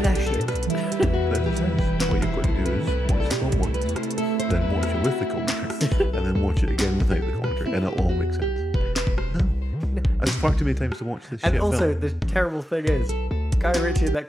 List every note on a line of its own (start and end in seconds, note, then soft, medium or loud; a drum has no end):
0.00 0.65 B2 medium
0.00 0.68 A3 medium
0.00 0.66 B3 medium
0.00 0.68 B3 medium
0.00 0.67 D4 medium
0.00 0.68 D4 medium
0.00 0.14 F#4 medium
0.00 0.68 A4 medium
0.04 0.39 B1 loud
0.04 kick medium
0.04 closed hi-hat medium
0.15 0.24 G4 medium
0.15 closed hi-hat medium
0.27 0.43 A4 medium
0.27 closed hi-hat soft
0.34 0.55 B2 loud
0.34 closed hi-hat medium
0.41 closed hi-hat medium
0.48 0.65 B4 medium
0.48 cross-stick loud
0.48 closed hi-hat medium
0.54 0.69 B1 loud
0.54 closed hi-hat medium
0.63 2.17 E3 medium
0.63 closed hi-hat medium
0.69 2.42 E3 medium
0.69 2.42 G3 medium
0.69 2.20 G3 medium
0.69 2.18 E4 medium
0.69 4.14 E4 medium
0.69 0.87 E4 medium
0.69 2.42 B4 medium
0.69 1.75 E5 loud
0.69 closed hi-hat medium
0.73 2.21 B4 medium
0.92 1.09 G4 medium
0.92 closed hi-hat medium
1.03 1.48 E2 loud
1.03 kick medium
1.03 closed hi-hat medium
1.14 1.44 F#4 medium
1.35 closed hi-hat medium
1.46 1.64 B1 loud
1.46 1.77 G4 medium
1.57 closed hi-hat medium
1.62 1.78 E2 loud
1.79 2.10 E1 loud
1.79 1.96 B4 medium
1.79 1.99 G5 medium
1.79 kick medium
2.00 2.17 B4 medium
2.00 2.21 F#5 medium
2.00 snare loud
2.00 clap loud
2.11 2.43 E1 loud
2.11 kick loud
2.21 2.43 E3 medium
2.21 2.44 E4 soft
2.21 2.44 G4 soft
2.21 2.45 B4 medium
2.21 2.39 C5 medium
2.21 2.43 E5 medium
2.21 cross-stick loud
2.21 closed hi-hat medium
2.41 2.78 C2 loud
2.41 3.91 C3 medium
2.41 4.16 C3 medium
2.41 4.16 G3 medium
2.41 5.88 A3 medium
2.41 3.93 C4 medium
2.41 2.61 C5 medium
2.41 kick loud
2.41 closed hi-hat medium
2.45 3.94 E4 medium
2.45 3.95 A4 medium
2.66 2.83 B4 medium
2.66 closed hi-hat medium
2.76 2.87 E3 loud
2.87 3.08 C2 loud
2.87 3.18 B4 medium
3.09 3.32 B1 loud
3.09 3.30 D5 loud
3.09 kick loud
3.09 closed hi-hat medium
3.20 3.28 A4 medium
3.30 3.43 C3 loud
3.30 3.61 G4 loud
3.30 snare loud
3.30 clap medium
3.30 closed hi-hat medium
3.42 3.52 B1 loud
3.52 3.87 C2 loud
3.52 kick medium
3.52 closed hi-hat medium
3.63 3.72 A4 medium
3.63 closed hi-hat medium
3.74 3.91 B4 medium
3.74 closed hi-hat soft
3.82 3.95 E2 loud
3.82 closed hi-hat medium
3.89 closed hi-hat medium
3.94 4.17 C3 medium
3.94 4.18 C4 soft
3.94 4.18 E4 soft
3.94 4.16 A4 medium
3.94 4.13 C5 medium
3.94 cross-stick loud
3.94 closed hi-hat medium
4.03 closed hi-hat medium
4.11 5.87 A3 medium
4.11 closed hi-hat medium
4.17 5.90 C4 medium
4.17 5.89 C4 medium
4.17 5.90 E4 medium
4.17 5.88 A4 medium
4.17 4.35 A4 medium
4.17 5.22 E5 loud
4.17 closed hi-hat medium
4.21 5.90 E5 medium
4.39 4.56 C5 loud
4.39 closed hi-hat medium
4.50 5.03 E2 loud
4.50 kick medium
4.50 closed hi-hat medium
4.61 4.92 B4 medium
4.83 cross-stick loud
4.83 closed hi-hat medium
4.94 5.02 G4 medium
5.04 5.35 F#4 medium
5.04 closed hi-hat medium
5.26 5.88 E5 medium
5.37 5.88 E4 medium
5.48 snare loud
5.48 clap loud
5.70 cross-stick loud
5.70 closed hi-hat soft
5.70 open hi-hat medium
5.81 snare medium
5.81 closed hi-hat medium
5.92 6.33 B1 loud
5.92 6.09 B4 medium
5.92 kick loud
6.13 6.30 A4 medium
6.35 6.56 D2 loud
6.35 6.66 A4 medium
6.57 6.99 B1 loud
6.57 kick medium
6.68 6.76 G4 medium
6.79 7.09 F#4 medium
6.79 snare loud
6.79 clap medium
7.00 7.35 B1 loud
7.00 kick medium
7.11 7.20 G4 medium
7.22 7.39 A4 medium
7.33 7.51 B2 loud
7.44 7.61 B4 medium
7.44 cross-stick medium
7.49 7.65 B1 loud
7.66 7.83 E4 medium
7.87 8.04 G4 medium
7.98 8.43 E2 loud
7.98 kick medium
8.09 8.40 F#4 medium
8.42 8.60 B1 medium
8.42 8.72 G4 medium
8.58 8.73 E2 loud
8.74 9.06 E1 loud
8.74 8.91 B4 medium
8.74 kick medium
8.96 9.13 B4 medium
8.96 snare loud
8.96 clap loud
9.07 9.38 E1 loud
9.07 kick medium
9.18 9.35 C5 medium
9.18 cross-stick loud
9.40 9.74 C2 loud
9.40 kick loud
9.72 9.82 E3 loud
9.83 10.04 C2 loud
10.05 10.28 B1 loud
10.05 kick medium
10.27 10.39 C3 loud
10.27 snare loud
10.27 clap medium
10.37 10.48 B1 loud
10.48 10.82 C2 loud
10.48 kick medium
10.81 10.91 E2 loud
10.92 cross-stick loud
11.46 12.19 E2 loud
11.46 kick medium
11.79 cross-stick loud
12.22 12.43 A1 loud
12.22 kick medium
12.87 13.29 B1 loud
12.87 13.04 B4 medium
12.87 kick loud
12.87 closed hi-hat medium
13.09 13.26 A4 medium
13.09 closed hi-hat medium
13.31 13.52 D2 loud
13.31 13.61 A4 medium
13.52 13.94 B1 loud
13.52 kick medium
13.52 closed hi-hat medium
13.63 13.72 G4 medium
13.74 14.05 F#4 medium
13.74 snare loud
13.74 clap medium
13.74 closed hi-hat medium
13.96 14.15 B1 loud
13.96 kick medium
13.96 closed hi-hat medium
14.07 14.15 G4 medium
14.07 closed hi-hat medium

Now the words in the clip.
that shit. But as he says, what you've got to do is watch the film once, then watch it with the commentary, and then watch it again without the commentary, and it'll all makes sense. No. no That's far too many times to watch this and also, film. the terrible thing is, Guy Ritchie in that